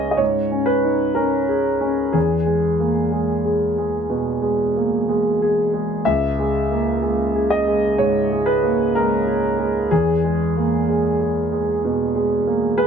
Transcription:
grand piano
Already playing: C#2 C#4 D#4 G#4 D#5 E5
0.11 D#5
0.17 G#2 C#5
0.51 C#4
0.66 B4
0.84 D#4
1.15 C#4 A#4
1.48 G#4
1.81 C#4
2.12 E2 G#4
2.45 G#3
2.80 A#3
3.12 G#3
3.45 G#4
3.78 G#3
4.10 B2
4.42 G#3
4.76 A#3
5.09 G#3
5.42 G#4
5.74 G#3
6.05 C#2 E5
6.39 G#3
6.71 A#3
7.02 G#3
7.36 G#4
7.50 D#5
7.68 G#3
7.98 G#2 C#5
8.32 G#3
8.46 B4
8.63 A#3
8.95 G#3 A#4
9.27 G#4
9.59 G#3
9.91 E2 G#4
10.24 G#3
10.57 A#3
10.89 G#3
11.21 G#4
11.52 G#3
11.85 B2
12.15 G#3
12.47 A#3
12.78 G#3 B4

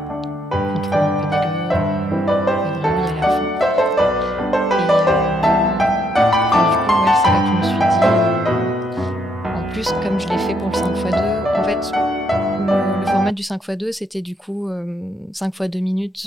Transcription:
grand piano
Already playing: D2 D3 A3 D4 F#5 G5
0.09 D3 A3 D4
0.51 G2 G4 B4
0.92 D3 G3 D4 D5 G5
1.32 D5 F#5
1.70 G2 C5 E5
2.11 E3 G3 C4
2.28 B4 D5
2.47 G4 C5
2.84 D2 F#4 A4
3.22 F#3 A3 D4 D5 F#5
3.61 C5 E5
3.78 A4 C5
3.97 B1 B4 D5
4.38 G3 B3 D4
4.53 A4 C5
4.71 G4 B4
4.89 B4 D5
5.07 C2 G4 C5
5.43 G3 B3 E4 E5 A5
5.80 E5 G5
6.15 A2 D5 F#5
6.33 G5 B5
6.52 A3 C4 E4 A5 D6
6.89 A5 C6
7.07 F#5 A5
7.24 G2 G5 B5
7.62 B3 E4
7.81 E5 G5
8.02 A2 A3 C4 F4 C5 E5
8.46 B2 B3 F#4 B4 D#5
8.97 F#2
9.45 B1
9.86 E1 E2 B4
10.30 G3 B3 E4 A4
10.74 G3 B3 E4 B4
11.13 D1 D2 E5
11.45 D5
11.55 A3 D4 F#4 E5
11.93 A3 D4 F#4 F#5
12.29 G1 G2 E5
12.68 G3 B3 G4 D5
13.07 G3 B3 G4 G5

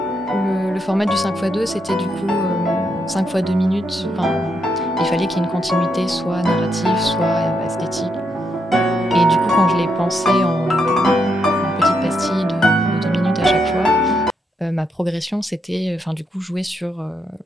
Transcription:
upright piano
Already playing: B1 F#3 D4 F#4 A4 D5 F#5 A5
0.07 B3
0.28 D4 B4 F#5 B5
0.49 F#3
0.69 D4
0.89 E4
1.07 G2 C#5 C#6
1.30 E3
1.50 D4
1.69 E4
1.88 G1 G2 B4 B5
2.09 E3
2.29 C#4 A4 A5
2.48 A3
2.65 C#4 E4 C#5 E5
2.86 E3
3.07 C#4
3.25 D4
3.43 F#2
3.64 F#3
3.83 D4
4.04 A3
4.22 G1 G2 G4 E5 G5
4.45 E3
4.63 E4 A4 A5
4.80 B3
4.97 E4 B4 G5 B5
5.16 E3
5.34 E4
5.52 F#4
5.69 E4 C#5 C#6
5.91 B3
6.10 E3
6.29 E4
6.45 A1 A2 B4 B5
6.67 E3
6.85 E4 A4 A5
7.04 C#4
7.21 E4 C#5 E5
7.42 E3
7.61 E4
7.78 F#4
7.97 E4
8.15 C#4
8.35 E3
8.53 E4
8.72 A#1 A#2 F#4 C#5 F#5
8.91 F#3
9.11 E4 A#4 A#5
9.30 C#4
9.49 E4 C#5 A#5 C#6
9.69 F#3
9.86 E4
10.06 F#4
10.26 B2 D5 B5 D6
10.46 B3
10.66 F#4 E6
10.78 D6
10.85 B4 C#6
10.96 D6
11.05 G1 G2 B4 G5 B5
11.26 G3
11.44 D4 D5 D6
11.64 G4
11.82 D4 E5 E6
12.02 G3
12.22 D4
12.43 E4
12.62 A2 F#5 F#6
12.85 G3
13.03 C#4
13.25 G4
13.42 D2 F#4 D5 F#5
13.67 F#3
13.85 D4 A4 A5
14.08 A3
14.27 B5

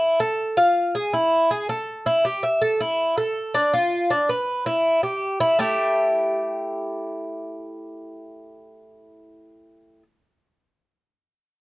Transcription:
cuban tres
Already playing: E4
0.20 A4
0.57 F4
0.95 G#4
1.13 E4
1.51 G#4
1.69 A4
2.06 E4
2.25 G4
2.43 E5
2.62 A4
2.81 E4
3.18 A4
3.55 D4
3.74 F4
4.11 D4
4.29 B4
4.66 E4
5.03 G4
5.40 E4
5.59 A3 E4 G4

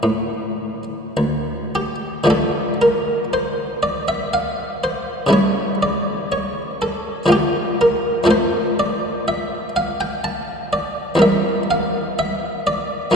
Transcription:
harpsichord
Already playing: D4
0.03 A2
1.17 D2
1.75 G4
2.24 D3 F3 A3 D4
2.30 A4
2.82 A#4
3.33 C5
3.83 D5
4.08 E5
4.34 F5
4.84 C5
5.27 C#3 G3 A3 E4
5.33 C#5
5.83 D5
6.32 C#5
6.82 A4
7.26 D3 F3 A3 F4
7.32 G4
7.81 A#4
8.24 F2 F3 A3 A4
8.31 C5
8.80 D5
9.28 E5
9.76 F5
10.01 G5
10.24 A5
10.73 D5
11.15 E2 G3 C4 A#4
11.22 E5
11.71 F5
12.19 E5
12.67 D5
13.11 F2 A3

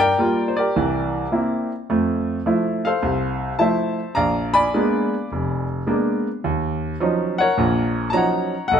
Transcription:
grand piano
Already playing: G2
0.00 A#4 D5 G5
0.18 G3 A#3 F4
0.48 C5
0.57 G4 A#4 D5
0.76 C2 E3
1.32 A#3 C4 E4
1.90 F2 A3
2.46 F3 A3 E4
2.85 A4 C5 F5
3.03 C2
3.59 F3 A3 E4 C5 E5 A5
4.15 A#1 D5 F5 A#5
4.54 D5 G#5 B5
4.74 G#3 A#3 B3 D4
5.32 F1
5.87 G#3 A#3 B3 D4
6.44 D#2
7.00 F3 F#3 C#4 D#4
7.38 A#4 C#5 F#5
7.57 A#1 A#2
8.10 F3 F#3 C#4 A5 A#5
8.14 D#4 C#5 F#5
8.68 B1 F#5
8.73 A4 D#5

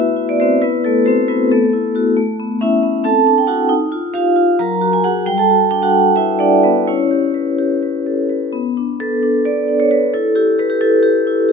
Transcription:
vibraphone
Already playing: A3 B3 E4 F#4 B4 E5
0.16 E4
0.29 D5
0.40 C4 F#4 C5
0.62 B3 E4 B4
0.84 A3 E4 A4
1.05 C4 F#4 C5
1.28 B3 E4 B4
1.51 A3 B3 A4
1.73 E4
1.95 E4 F#4
2.17 A3
2.39 B3
2.61 C#4 E4 E5
2.83 B3
3.04 C4 A4 A5
3.27 D4
3.38 G5
3.47 D4 E4 F#4 F#5
3.69 D#4
3.92 F4
4.14 F4 G4 F5
4.36 F4
4.59 F#3 A#4 A#5
4.81 F#4
4.93 G#5
5.04 F#4 G#4 F#5
5.26 G3 G5
5.38 A4 A5
5.50 F#4
5.71 D4 G5
5.82 F#4 F#5
5.92 F#4
6.16 E4 B4 E5
6.39 D4 A4 D5
6.63 B3 B4
6.87 C#4 E4 C#5
7.11 G4
7.34 B4
7.59 G4
7.83 B4
8.06 A4
8.29 B4
8.53 B3
8.77 D4
9.00 A4 B4
9.23 D4
9.45 B4 D5
9.68 D4
9.80 C#5
9.91 B4
10.14 E4 A4
10.36 E4 G4
10.58 G4 B4
10.70 G4
10.81 E4 A4
11.03 G4
11.27 E4
11.49 G4

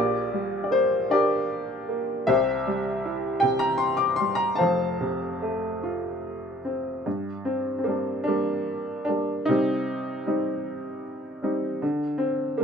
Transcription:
upright piano
Already playing: A#1 A#2 G4 A#4 D5
0.33 G3
0.64 D5
0.71 A#3 C5
1.10 D4 G4 A#4 D5
1.89 A#3
2.27 C2 C3 G4 C5 E5
2.67 G3
3.05 E4
3.40 C3 G5
3.59 A#5
3.78 C6
3.97 D6
4.16 C6
4.20 G3
4.35 A#5
4.55 C5 F5 A5
4.60 F1 F2
5.01 C3
5.42 A3
5.83 F4
6.65 C4
7.06 G2
7.45 C4
7.79 C4
7.84 G3 A#3
7.88 D4
8.24 G3 D4
8.28 A#3
9.05 G3 D4
9.09 A#3 D4
9.45 C3 G3 C4 D#4
10.26 G3 C4 D#4
11.42 G3 C4 D#4
11.82 D3
12.18 C4
12.58 G3 A#3

